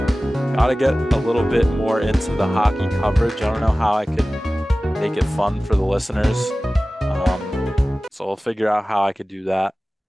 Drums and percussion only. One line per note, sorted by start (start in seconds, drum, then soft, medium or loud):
0.09 kick loud
0.09 snare loud
0.09 clap medium
0.09 tambourine loud
0.23 closed hi-hat soft
0.35 closed hi-hat medium
0.35 tambourine medium
0.48 closed hi-hat medium
0.60 kick loud
0.60 closed hi-hat loud
0.60 tambourine soft
0.86 closed hi-hat medium
0.86 tambourine medium
0.99 closed hi-hat soft
1.11 kick loud
1.11 snare loud
1.11 clap medium
1.11 tambourine medium
1.37 closed hi-hat medium
1.50 closed hi-hat medium
1.63 kick loud
1.63 closed hi-hat medium
1.63 tambourine soft
1.88 closed hi-hat medium
1.88 tambourine medium
2.02 closed hi-hat medium
2.14 kick loud
2.14 snare loud
2.14 clap loud
2.14 tambourine loud
2.40 closed hi-hat medium
2.40 tambourine medium
2.53 closed hi-hat medium
2.65 kick loud
2.65 closed hi-hat medium
2.65 tambourine soft
2.79 closed hi-hat soft
2.90 closed hi-hat medium
2.90 tambourine medium
3.04 closed hi-hat soft
3.16 kick loud
3.16 clap medium
3.16 tambourine loud
3.30 clap medium
3.42 clap medium
3.42 tambourine soft
3.56 clap loud
3.67 kick loud
3.67 closed hi-hat medium
3.67 tambourine soft
3.93 closed hi-hat medium
3.93 tambourine medium
4.07 closed hi-hat medium
4.19 kick loud
4.19 snare loud
4.19 clap medium
4.19 tambourine loud
4.45 closed hi-hat medium
4.45 tambourine soft
4.58 closed hi-hat soft
4.70 kick loud
4.70 closed hi-hat loud
4.96 closed hi-hat medium
4.96 tambourine medium
5.09 closed hi-hat soft
5.21 kick loud
5.21 snare loud
5.21 clap medium
5.21 tambourine medium
5.35 closed hi-hat soft
5.47 closed hi-hat medium
5.47 tambourine soft
5.60 closed hi-hat medium
5.73 kick loud
5.73 closed hi-hat medium
5.73 tambourine soft
5.98 closed hi-hat medium
5.98 tambourine medium
6.12 closed hi-hat soft
6.24 kick loud
6.24 snare loud
6.24 clap medium
6.24 tambourine loud
6.50 closed hi-hat medium
6.50 tambourine medium
6.63 closed hi-hat soft
6.75 kick loud
6.75 closed hi-hat medium
6.75 tambourine soft
7.01 closed hi-hat medium
7.01 tambourine medium
7.14 closed hi-hat soft
7.26 kick loud
7.26 snare loud
7.26 clap medium
7.26 tambourine medium
7.40 closed hi-hat soft
7.52 closed hi-hat medium
7.66 closed hi-hat medium
7.78 kick loud
7.78 closed hi-hat loud
7.78 tambourine soft
8.03 closed hi-hat medium
8.03 tambourine medium